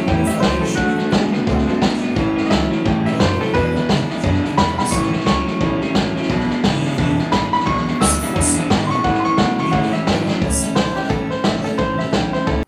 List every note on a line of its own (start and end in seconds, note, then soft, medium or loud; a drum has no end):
0.07 0.28 E2 medium
0.07 0.29 A2 medium
0.07 0.27 A2 medium
0.07 0.29 E3 medium
0.07 0.27 G3 medium
0.07 0.29 A3 medium
0.07 0.28 C#4 medium
0.07 0.26 E4 medium
0.07 0.28 G5 medium
0.07 kick loud
0.07 snare soft
0.27 0.42 A2 medium
0.27 0.42 G3 medium
0.27 0.42 A3 soft
0.27 0.43 C#4 soft
0.27 0.42 E4 medium
0.27 0.42 E5 loud
0.27 muted upright bass stroke medium
0.27 snare soft
0.40 0.63 C#2 medium
0.40 0.62 A2 medium
0.40 0.64 E3 medium
0.40 0.62 F#3 loud
0.40 0.64 A3 medium
0.40 0.62 C5 loud
0.40 kick medium
0.40 snare loud
0.40 hi-hat pedal medium
0.44 0.63 C#4 medium
0.44 0.62 E4 medium
0.61 0.76 A2 medium
0.61 0.77 F#3 medium
0.61 0.78 C#4 medium
0.61 0.78 E4 medium
0.61 0.76 A4 medium
0.61 snare soft
0.66 0.77 A3 medium
0.75 0.98 D3 medium
0.75 0.96 D3 medium
0.75 0.96 A3 loud
0.75 0.99 A3 medium
0.75 0.98 D4 medium
0.75 1.10 F#4 loud
0.75 kick loud
0.75 snare soft
0.80 0.97 F#4 medium
0.98 1.10 D3 medium
0.98 1.11 A3 medium
0.98 1.12 A3 medium
0.98 1.13 D4 medium
0.98 1.12 F#4 medium
0.98 muted upright bass stroke soft
0.98 snare soft
1.12 1.32 A1 loud
1.12 1.31 D3 medium
1.12 1.33 D3 medium
1.12 1.34 A3 medium
1.12 1.31 B3 medium
1.12 1.33 D4 medium
1.12 1.32 F#4 medium
1.12 kick medium
1.12 snare loud
1.12 hi-hat pedal medium
1.32 1.45 D3 medium
1.32 1.47 A3 medium
1.32 1.45 B3 medium
1.32 1.47 D4 medium
1.32 1.47 F#4 medium
1.32 muted upright bass stroke soft
1.32 snare soft
1.46 1.67 C#2 medium
1.46 1.65 D3 medium
1.46 1.68 D3 medium
1.46 1.68 A3 medium
1.46 1.65 C4 medium
1.46 1.68 D4 loud
1.46 1.67 F#4 medium
1.46 kick loud
1.46 snare soft
1.58 snare soft
1.67 1.80 D3 medium
1.67 1.81 A3 medium
1.67 1.80 C4 medium
1.67 1.82 D4 medium
1.67 1.82 F#4 medium
1.67 snare soft
1.81 2.01 B1 medium
1.81 2.00 D3 medium
1.81 2.02 D3 medium
1.81 2.02 A3 medium
1.81 2.00 B3 loud
1.81 2.02 D4 medium
1.81 2.00 F#4 medium
1.81 kick medium
1.81 snare loud
1.81 hi-hat pedal medium
2.02 2.14 D3 medium
2.02 2.15 A3 medium
2.02 2.15 B3 medium
2.02 2.16 D4 medium
2.02 2.16 F#4 medium
2.02 muted upright bass stroke soft
2.02 snare soft
2.15 2.36 A1 medium
2.15 2.34 A2 loud
2.15 2.36 A2 medium
2.15 2.37 E3 medium
2.15 2.34 E3 loud
2.15 2.37 A3 medium
2.15 2.37 C#4 loud
2.15 2.35 E4 medium
2.15 kick loud
2.15 snare soft
2.36 2.49 A2 medium
2.36 2.49 E3 medium
2.36 2.51 A3 medium
2.36 2.51 C#4 medium
2.36 2.50 E4 medium
2.36 muted upright bass stroke medium
2.36 snare soft
2.44 2.49 D#5 medium
2.44 snare soft
2.50 2.71 C#2 loud
2.50 2.69 A2 medium
2.50 2.71 E3 medium
2.50 2.69 F#3 loud
2.50 2.72 A3 medium
2.50 2.71 C#4 medium
2.50 2.70 E4 medium
2.50 2.84 E5 loud
2.50 kick medium
2.50 snare loud
2.50 hi-hat pedal medium
2.71 2.83 A2 medium
2.71 2.84 F#3 loud
2.71 2.85 A3 soft
2.71 2.86 C#4 medium
2.71 2.85 E4 medium
2.71 muted upright bass stroke medium
2.71 snare soft
2.85 3.05 G#2 medium
2.85 3.04 A2 medium
2.85 3.06 A2 medium
2.85 3.06 E3 medium
2.85 3.04 G3 medium
2.85 3.07 A3 medium
2.85 3.06 C#4 medium
2.85 3.05 E4 medium
2.85 3.06 G5 medium
2.85 kick loud
2.85 snare soft
3.05 3.18 A2 medium
3.05 3.18 G3 medium
3.05 3.20 A3 soft
3.05 3.21 C#4 medium
3.05 3.20 E4 medium
3.05 3.19 E5 loud
3.05 muted upright bass stroke medium
3.05 snare soft
3.19 3.40 F#2 medium
3.19 3.38 A2 medium
3.19 3.41 E3 medium
3.19 3.38 F#3 loud
3.19 3.41 A3 medium
3.19 3.42 C#4 medium
3.19 3.40 E4 medium
3.19 3.40 C5 loud
3.19 kick medium
3.19 snare loud
3.19 hi-hat pedal medium
3.40 3.53 A2 medium
3.40 3.53 F#3 medium
3.40 3.56 C#4 medium
3.40 3.55 E4 medium
3.40 3.54 A4 loud
3.40 snare soft
3.44 3.56 A3 soft
3.54 3.73 E2 medium
3.54 3.75 E2 medium
3.54 3.73 B2 loud
3.54 3.75 B2 medium
3.54 3.76 E3 medium
3.54 3.76 G#3 medium
3.54 3.75 D4 medium
3.54 3.75 E4 medium
3.54 3.87 B4 loud
3.54 kick loud
3.54 snare soft
3.75 3.87 E2 medium
3.75 3.87 B2 medium
3.75 3.87 E3 medium
3.75 3.88 G#3 medium
3.75 3.90 D4 medium
3.75 3.89 E4 medium
3.75 muted upright bass stroke medium
3.75 snare soft
3.89 4.07 E2 medium
3.89 4.08 C#3 loud
3.89 4.09 E3 medium
3.89 4.10 G#3 medium
3.89 4.10 D4 medium
3.89 4.09 E4 medium
3.89 kick medium
3.89 snare loud
3.89 hi-hat pedal medium
4.09 4.22 E2 medium
4.09 4.22 C#3 medium
4.09 4.23 E3 medium
4.09 4.23 G#3 medium
4.09 4.24 D4 medium
4.09 4.23 E4 medium
4.09 muted upright bass stroke soft
4.09 snare soft
4.23 4.42 E2 medium
4.23 4.44 E2 medium
4.23 4.43 F#2 medium
4.23 4.44 B2 loud
4.23 4.42 D3 loud
4.23 4.44 E3 medium
4.23 4.45 G#3 loud
4.23 4.44 D4 loud
4.23 4.42 E4 loud
4.23 kick loud
4.23 snare soft
4.34 snare soft
4.44 4.56 E2 medium
4.44 4.56 D3 medium
4.44 4.56 E3 medium
4.44 4.57 G#3 medium
4.44 4.58 D4 medium
4.44 4.58 E4 medium
4.44 muted upright bass stroke medium
4.44 snare soft
4.57 4.76 E2 medium
4.57 4.78 E2 medium
4.57 4.76 C#3 medium
4.57 4.78 E3 medium
4.57 4.79 G#3 medium
4.57 4.78 D4 medium
4.57 4.77 E4 medium
4.57 4.77 B5 loud
4.57 kick medium
4.57 snare loud
4.57 hi-hat pedal medium
4.78 4.91 E2 medium
4.78 4.91 C#3 medium
4.78 4.92 E3 soft
4.78 4.93 G#3 soft
4.78 4.93 D4 medium
4.78 4.92 E4 medium
4.78 4.92 B5 loud
4.78 muted upright bass stroke medium
4.78 snare medium
4.91 5.12 A1 medium
4.91 5.11 A2 medium
4.91 5.13 A2 medium
4.91 5.11 E3 loud
4.91 5.13 E3 medium
4.91 5.13 A3 medium
4.91 5.13 C#4 medium
4.91 5.12 E4 loud
4.91 5.25 C#6 loud
4.91 kick loud
4.91 snare soft
5.03 snare soft
5.13 5.24 A2 medium
5.13 5.25 E3 medium
5.13 5.26 A3 soft
5.13 5.27 C#4 medium
5.13 5.27 E4 medium
5.13 muted upright bass stroke medium
5.13 snare soft
5.20 snare soft
5.25 5.47 C#2 medium
5.25 5.45 A2 medium
5.25 5.47 E3 medium
5.25 5.45 F#3 medium
5.25 5.48 A3 medium
5.25 5.47 C#4 medium
5.25 5.46 E4 medium
5.25 5.93 C#6 loud
5.25 kick medium
5.25 snare loud
5.25 hi-hat pedal medium
5.47 5.59 A2 medium
5.47 5.60 F#3 medium
5.47 5.61 A3 soft
5.47 5.61 C#4 medium
5.47 5.61 E4 medium
5.47 muted upright bass stroke medium
5.47 snare soft
5.60 5.81 B1 medium
5.60 5.79 A2 medium
5.60 5.82 A2 medium
5.60 5.82 E3 medium
5.60 5.80 G3 medium
5.60 5.82 A3 medium
5.60 5.82 C#4 medium
5.60 5.80 E4 medium
5.60 kick loud
5.60 snare soft
5.81 5.94 A2 medium
5.81 5.94 G3 medium
5.81 5.95 A3 medium
5.81 5.96 C#4 medium
5.81 5.95 E4 medium
5.81 muted upright bass stroke medium
5.81 snare soft
5.95 6.15 A1 medium
5.95 6.14 A2 medium
5.95 6.16 E3 medium
5.95 6.14 F#3 medium
5.95 6.16 A3 medium
5.95 6.16 C#4 medium
5.95 6.14 E4 medium
5.95 kick medium
5.95 snare loud
5.95 hi-hat pedal medium
6.15 6.28 A2 medium
6.15 6.28 F#3 medium
6.15 6.30 A3 soft
6.15 6.30 C#4 medium
6.15 6.30 E4 medium
6.15 muted upright bass stroke medium
6.15 snare soft
6.23 snare soft
6.29 6.50 B1 medium
6.29 6.50 E2 medium
6.29 6.48 E2 medium
6.29 6.50 B2 medium
6.29 6.49 B2 loud
6.29 6.51 E3 loud
6.29 6.50 G#3 medium
6.29 6.49 D4 loud
6.29 6.48 E4 loud
6.29 kick loud
6.29 snare soft
6.40 snare soft
6.50 6.63 E2 medium
6.50 6.63 B2 medium
6.50 6.62 E3 medium
6.50 6.63 G#3 medium
6.50 6.64 D4 medium
6.50 6.64 E4 medium
6.50 muted upright bass stroke medium
6.50 snare soft
6.63 6.84 G#1 loud
6.63 6.83 E2 loud
6.63 6.83 C#3 loud
6.63 6.84 E3 medium
6.63 6.84 G#3 medium
6.63 6.83 D4 medium
6.63 6.82 E4 medium
6.63 kick medium
6.63 snare loud
6.63 hi-hat pedal medium
6.83 6.97 E2 medium
6.83 6.97 C#3 medium
6.83 6.97 E3 medium
6.83 6.98 G#3 medium
6.83 6.98 D4 medium
6.83 6.98 E4 medium
6.83 muted upright bass stroke medium
6.83 snare soft
6.97 7.18 E1 medium
6.97 7.19 E2 loud
6.97 7.17 E2 medium
6.97 7.19 B2 medium
6.97 7.17 D3 loud
6.97 7.19 E3 loud
6.97 7.19 G#3 loud
6.97 7.18 D4 loud
6.97 7.17 E4 loud
6.97 kick loud
6.97 snare soft
7.18 7.32 E2 medium
7.18 7.32 D3 medium
7.18 7.30 E3 medium
7.18 7.31 G#3 medium
7.18 7.32 D4 medium
7.18 7.32 E4 medium
7.18 muted upright bass stroke medium
7.18 snare soft
7.32 7.53 A1 medium
7.32 7.52 E2 medium
7.32 7.52 C#3 loud
7.32 7.53 E3 medium
7.32 7.53 G#3 medium
7.32 7.52 D4 medium
7.32 7.51 E4 medium
7.32 7.51 B5 loud
7.32 kick medium
7.32 snare loud
7.32 hi-hat pedal medium
7.52 7.66 E2 medium
7.52 7.66 C#3 medium
7.52 7.65 E3 soft
7.52 7.65 G#3 medium
7.52 7.66 D4 medium
7.52 7.67 E4 medium
7.52 7.67 B5 loud
7.52 muted upright bass stroke medium
7.52 snare soft
7.60 snare soft
7.65 7.87 B1 loud
7.65 7.87 E2 medium
7.65 7.86 E2 medium
7.65 7.87 B2 medium
7.65 7.86 B2 loud
7.65 7.87 E3 medium
7.65 7.87 G#3 loud
7.65 7.87 D4 medium
7.65 7.85 E4 medium
7.65 8.00 C#6 loud
7.65 kick loud
7.65 snare soft
7.77 snare soft
7.87 8.00 E2 medium
7.87 8.01 B2 medium
7.87 8.00 E3 soft
7.87 8.01 G#3 medium
7.87 8.02 D4 medium
7.87 8.01 E4 medium
7.87 muted upright bass stroke medium
7.87 snare soft
8.01 8.21 D2 loud
8.01 8.20 E2 medium
8.01 8.20 C#3 loud
8.01 8.22 E3 medium
8.01 8.22 G#3 medium
8.01 8.21 D4 medium
8.01 8.21 E4 medium
8.01 8.68 E6 loud
8.01 kick medium
8.01 snare loud
8.01 hi-hat pedal medium
8.22 8.34 E2 medium
8.22 8.35 C#3 loud
8.22 8.36 E3 soft
8.22 8.36 G#3 medium
8.22 8.36 D4 soft
8.22 8.36 E4 medium
8.22 snare soft
8.36 8.56 E2 loud
8.36 8.56 E2 medium
8.36 8.55 E2 medium
8.36 8.57 B2 medium
8.36 8.55 D3 loud
8.36 8.57 E3 medium
8.36 8.57 G#3 loud
8.36 8.57 D4 loud
8.36 8.56 E4 medium
8.36 kick loud
8.36 snare soft
8.46 snare soft
8.56 8.69 E2 medium
8.56 8.69 D3 medium
8.56 8.69 E3 soft
8.56 8.70 G#3 medium
8.56 8.71 D4 medium
8.56 8.70 E4 medium
8.56 muted upright bass stroke medium
8.56 snare soft
8.70 8.89 E2 medium
8.70 8.90 G#2 medium
8.70 8.89 C#3 loud
8.70 8.91 E3 medium
8.70 8.91 G#3 medium
8.70 8.91 D4 medium
8.70 8.90 E4 medium
8.70 kick medium
8.70 snare loud
8.70 hi-hat pedal medium
8.87 8.89 C6 medium
8.87 9.04 C#6 loud
8.87 snare soft
8.91 9.03 E2 medium
8.91 9.04 C#3 medium
8.91 9.04 E3 soft
8.91 9.05 G#3 medium
8.91 9.05 D4 medium
8.91 9.05 E4 medium
8.91 muted upright bass stroke medium
9.04 9.24 A2 medium
9.04 9.25 A2 medium
9.04 9.23 A2 loud
9.04 9.25 E3 medium
9.04 9.23 E3 loud
9.04 9.26 A3 medium
9.04 9.25 C#4 medium
9.04 9.23 E4 medium
9.04 9.24 F#5 loud
9.04 kick loud
9.04 snare soft
9.14 snare soft
9.20 9.22 C6 medium
9.24 9.37 A2 medium
9.24 9.38 E3 medium
9.24 9.37 A3 soft
9.24 9.38 C#4 medium
9.24 9.38 E4 medium
9.24 9.38 C#6 loud
9.24 muted upright bass stroke medium
9.24 snare soft
9.37 9.57 A2 medium
9.37 9.58 B2 loud
9.37 9.59 E3 medium
9.37 9.58 F#3 medium
9.37 9.59 A3 medium
9.37 9.59 C#4 medium
9.37 9.57 E4 medium
9.37 9.58 F#5 loud
9.37 kick medium
9.37 snare loud
9.37 hi-hat pedal medium
9.58 9.72 A2 medium
9.58 9.72 F#3 medium
9.58 9.72 A3 soft
9.58 9.72 C#4 medium
9.58 9.73 E4 medium
9.58 9.73 C#6 loud
9.58 muted upright bass stroke medium
9.58 snare soft
9.71 9.93 A2 medium
9.71 9.92 A2 medium
9.71 9.93 C#3 medium
9.71 9.93 E3 medium
9.71 9.92 G3 loud
9.71 9.94 A3 medium
9.71 9.94 C#4 medium
9.71 9.92 E4 loud
9.71 9.92 F#5 loud
9.71 kick loud
9.71 snare soft
9.83 snare soft
9.93 10.06 A2 medium
9.93 10.07 G3 medium
9.93 10.07 A3 soft
9.93 10.08 C#4 medium
9.93 10.07 E4 medium
9.93 10.40 E5 loud
9.93 muted upright bass stroke medium
9.93 snare soft
10.07 10.27 G#2 medium
10.07 10.26 A2 medium
10.07 10.27 E3 medium
10.07 10.26 F#3 medium
10.07 10.28 A3 medium
10.07 10.28 C#4 medium
10.07 10.27 E4 medium
10.07 kick medium
10.07 snare loud
10.07 hi-hat pedal medium
10.28 10.40 A2 medium
10.28 10.41 F#3 medium
10.28 10.41 A3 soft
10.28 10.42 C#4 medium
10.28 10.42 E4 medium
10.28 muted upright bass stroke medium
10.28 snare medium
10.41 10.61 C#2 medium
10.41 10.62 A2 medium
10.41 10.62 E3 medium
10.41 10.62 A3 medium
10.41 10.62 C#4 medium
10.41 10.60 E4 medium
10.41 kick loud
10.41 snare soft
10.61 10.75 A3 medium
10.61 10.76 C#4 medium
10.61 10.76 E4 medium
10.61 muted upright bass stroke medium
10.61 snare soft
10.75 10.96 B1 medium
10.75 10.96 E3 medium
10.75 10.97 A3 medium
10.75 10.96 C#4 medium
10.75 10.94 E4 medium
10.75 10.95 C5 loud
10.75 snare loud
10.75 hi-hat pedal medium
10.95 11.08 A3 soft
10.95 11.09 C#4 soft
10.95 11.09 E4 medium
10.95 11.09 G4 medium
10.95 muted upright bass stroke medium
10.95 snare soft
11.03 snare soft
11.09 11.30 A1 medium
11.09 11.30 A2 medium
11.09 11.30 E3 medium
11.09 11.30 A3 medium
11.09 11.29 C#4 medium
11.09 11.28 E4 medium
11.09 11.30 A4 loud
11.09 kick loud
11.09 snare soft
11.29 11.43 A3 soft
11.29 11.44 C#4 soft
11.29 11.44 E4 medium
11.29 11.44 C5 medium
11.29 muted upright bass stroke medium
11.29 snare soft
11.43 11.65 G#1 medium
11.43 11.64 E3 medium
11.43 11.65 A3 medium
11.43 11.64 C#4 medium
11.43 11.62 E4 medium
11.43 11.64 E5 medium
11.43 snare loud
11.43 hi-hat pedal medium
11.63 11.77 A3 soft
11.63 11.78 C#4 medium
11.63 11.78 E4 medium
11.63 11.78 A4 medium
11.63 muted upright bass stroke medium
11.63 snare soft
11.77 11.98 A1 medium
11.77 11.98 A2 medium
11.77 11.99 E3 medium
11.77 11.99 A3 medium
11.77 11.98 C#4 medium
11.77 11.96 E4 medium
11.77 11.98 C5 loud
11.77 kick loud
11.77 snare soft
11.98 12.11 A3 soft
11.98 12.12 C#4 medium
11.98 12.12 E4 medium
11.98 12.12 E5 medium
11.98 muted upright bass stroke medium
11.98 snare soft
12.11 12.32 B1 loud
12.11 12.33 E3 medium
12.11 12.33 A3 medium
12.11 12.33 C#4 medium
12.11 12.31 E4 medium
12.11 12.33 G5 medium
12.11 snare loud
12.11 hi-hat pedal medium
12.32 12.46 A3 medium
12.32 12.47 C#4 medium
12.32 12.47 E4 medium
12.32 12.47 C5 medium
12.32 muted upright bass stroke medium
12.32 snare soft
12.47 12.63 C#2 medium
12.47 12.63 A2 medium
12.47 12.63 E3 medium
12.47 12.63 A3 medium
12.47 12.63 C#4 medium
12.47 12.63 E4 loud
12.47 12.63 A4 loud
12.47 kick loud
12.47 snare soft